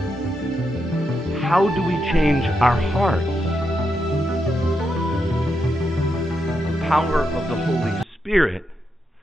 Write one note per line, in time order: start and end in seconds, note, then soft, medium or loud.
0.00 0.72 C2 medium
0.00 0.75 C4 medium
0.00 2.88 D4 medium
0.00 2.88 A4 medium
0.00 2.45 D5 medium
0.00 2.44 A5 medium
0.08 0.13 C2 medium
0.24 0.30 G2 medium
0.41 0.51 C2 medium
0.58 0.72 B2 medium
0.75 8.03 E2 medium
0.75 0.89 E2 medium
0.75 8.03 G3 medium
0.85 8.03 E4 medium
0.92 1.06 E3 medium
1.09 1.18 B2 loud
1.26 1.31 E2 medium
1.42 1.52 D3 medium
1.42 2.11 A5 loud
1.60 1.69 B3 medium
1.72 1.90 B2 medium
1.72 8.03 G4 medium
1.93 1.99 E2 loud
2.10 2.24 B3 medium
2.10 2.45 G5 loud
2.26 2.41 E3 medium
2.26 8.03 E5 medium
2.44 2.58 G2 loud
2.44 3.11 F#5 medium
2.61 2.75 B2 medium
2.77 2.83 E2 medium
2.94 3.00 B2 medium
3.11 3.21 E2 medium
3.28 3.42 D3 medium
3.44 3.59 E2 medium
3.44 4.47 E5 loud
3.62 3.76 E3 medium
3.78 3.88 B2 loud
3.95 4.01 E2 medium
4.12 4.22 D3 medium
4.29 4.38 B3 medium
4.46 4.60 B2 medium
4.46 4.79 C5 loud
4.63 4.68 E2 loud
4.79 4.94 B3 medium
4.79 5.77 B4 medium
4.96 5.11 E3 medium
5.13 5.27 G2 loud
5.30 5.44 B2 medium
5.47 5.53 E2 medium
5.63 5.69 B2 medium
5.80 5.90 E2 medium
5.97 6.12 D3 medium
6.14 6.28 E2 medium
6.31 6.45 E3 medium
6.48 6.57 B2 loud
6.64 6.70 E2 medium
6.81 6.91 D3 medium
6.81 7.50 E5 loud
6.98 7.08 B3 medium
7.15 7.30 B2 medium
7.32 7.38 E2 loud
7.49 7.63 B3 medium
7.49 8.01 F#5 loud
7.66 7.80 E3 medium
7.82 7.97 G2 loud
7.99 8.03 B2 medium
7.99 8.03 G5 loud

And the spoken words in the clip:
How do we change our hearts? the power of the Holy Spirit